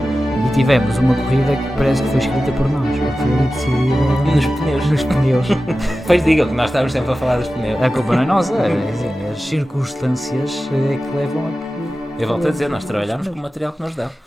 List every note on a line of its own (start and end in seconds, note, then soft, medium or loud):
0.00 0.34 D2 medium
0.00 0.33 D3 medium
0.00 0.33 D4 medium
0.00 0.33 D5 medium
0.32 0.70 A1 medium
0.32 0.69 A2 medium
0.32 0.70 A3 medium
0.32 0.69 A4 medium
0.32 0.69 A5 medium
0.68 1.73 B1 medium
0.68 1.72 B2 medium
0.68 1.72 B3 medium
0.68 1.72 D4 medium
0.68 2.79 G4 medium
0.68 1.72 D5 medium
0.68 1.03 G5 medium
1.04 1.40 G5 medium
1.40 1.75 F#5 medium
1.75 2.83 C#2 medium
1.75 2.83 C#3 medium
1.75 2.78 A3 medium
1.75 2.78 E4 medium
1.75 2.78 A4 medium
1.75 2.29 E5 medium
2.28 2.46 F#5 medium
2.46 2.64 E5 medium
2.65 2.72 E5 medium
2.82 3.14 D2 medium
2.82 3.13 D3 medium
2.82 2.90 A3 medium
2.82 2.90 D4 medium
2.82 2.90 F#4 medium
2.82 2.90 A4 medium
2.82 3.52 F#5 medium
3.01 3.08 A3 medium
3.01 3.08 D4 medium
3.01 3.08 F#4 medium
3.01 3.09 A4 medium
3.18 3.49 D2 medium
3.18 3.49 D3 medium
3.18 3.25 A3 medium
3.18 3.25 D4 medium
3.18 3.26 F#4 medium
3.18 3.26 A4 medium
3.37 3.44 A3 medium
3.37 3.44 D4 soft
3.37 3.44 F#4 soft
3.37 3.44 A4 soft
3.53 3.85 D2 medium
3.53 3.85 D3 medium
3.53 3.62 A3 medium
3.53 3.62 D4 medium
3.53 3.62 F#4 medium
3.53 3.62 A4 medium
3.53 3.89 C#6 medium
3.71 3.79 A3 soft
3.71 3.79 D4 soft
3.71 3.79 F#4 soft
3.71 3.78 A4 soft
3.89 4.21 D2 medium
3.89 4.20 D3 medium
3.89 3.97 G3 medium
3.89 3.97 D4 medium
3.89 3.97 G4 medium
3.89 3.97 D5 soft
3.89 4.24 B5 medium
4.08 4.15 G3 soft
4.08 4.15 D4 soft
4.08 4.14 G4 soft
4.08 4.15 D5 soft
4.24 4.56 D2 medium
4.24 4.56 D3 medium
4.24 4.33 G3 soft
4.24 4.33 D4 soft
4.24 4.32 G4 soft
4.24 4.32 D5 soft
4.24 4.77 B5 medium
4.43 4.51 G3 soft
4.43 4.51 D4 soft
4.43 4.50 G4 soft
4.43 4.50 D5 soft
4.60 4.92 D2 medium
4.60 4.92 D3 medium
4.60 4.68 G3 soft
4.60 4.68 D4 soft
4.60 4.68 G4 soft
4.60 4.68 D5 soft
4.78 4.87 G3 soft
4.78 4.86 D4 soft
4.78 4.85 G4 soft
4.78 4.85 D5 soft
4.96 5.28 D2 medium
4.96 5.28 D3 medium
4.96 5.04 A3 soft
4.96 5.05 D4 soft
4.96 5.03 F#4 soft
4.96 5.46 D5 medium
4.96 5.04 D5 soft
5.14 5.22 A3 soft
5.14 5.22 D4 soft
5.14 5.21 F#4 soft
5.14 5.21 D5 soft
5.32 5.64 B1 soft
5.32 5.64 B2 soft
5.32 5.40 G3 soft
5.32 5.40 D4 soft
5.32 5.39 G4 soft
5.32 5.39 D5 soft
5.49 5.58 G3 soft
5.49 5.58 D4 soft
5.49 5.57 G4 soft
5.49 5.57 D5 soft
5.49 5.59 A5 medium
5.60 5.68 G5 soft
5.68 6.01 A1 soft
5.68 6.01 A2 soft
5.68 5.76 A3 soft
5.68 5.75 C#4 soft
5.68 5.76 E4 soft
5.68 5.76 A4 soft
5.68 6.04 E5 medium
5.86 5.95 A3 soft
5.86 5.94 C#4 soft
5.86 5.94 E4 soft
5.86 5.94 A4 soft
6.05 6.39 D2 soft
6.05 6.39 D3 soft
6.05 6.12 A3 soft
6.05 6.12 D4 soft
6.05 6.13 F#4 soft
6.05 6.13 A4 soft
6.05 6.42 E5 medium
6.24 6.31 A3 soft
6.24 6.31 D4 soft
6.24 6.32 F#4 soft
6.24 6.32 A4 soft
6.42 6.76 D2 soft
6.42 6.75 D3 soft
6.42 6.51 A3 soft
6.42 6.50 D4 soft
6.42 6.50 F#4 soft
6.42 6.50 A4 soft
6.42 6.80 D5 soft
6.61 6.69 A3 soft
6.61 6.69 D4 soft
6.61 6.69 F#4 soft
6.61 6.68 A4 soft
6.79 7.13 D2 soft
6.79 7.13 D3 soft
6.79 6.88 A3 soft
6.79 6.87 D4 soft
6.79 6.86 F#4 soft
6.79 6.86 A4 soft
6.98 7.07 A3 soft
6.98 7.07 D4 soft
6.98 7.06 F#4 soft
6.98 7.06 A4 soft
7.16 9.42 D3 soft
7.16 9.42 G3 soft
7.16 8.33 D4 soft
7.16 8.32 G4 soft
7.16 8.32 A#4 soft
7.16 7.72 D5 medium
7.74 7.95 A5 medium
7.96 8.36 G5 soft
8.35 9.42 C#4 soft
8.35 9.41 E4 soft
8.35 9.41 A4 soft
8.35 8.77 F#5 medium
8.78 9.44 E5 medium
9.68 12.94 D3 soft
9.68 12.93 A3 soft
9.68 12.94 D4 soft
9.68 12.93 F#4 soft
9.68 12.93 A4 soft
9.68 12.93 D5 soft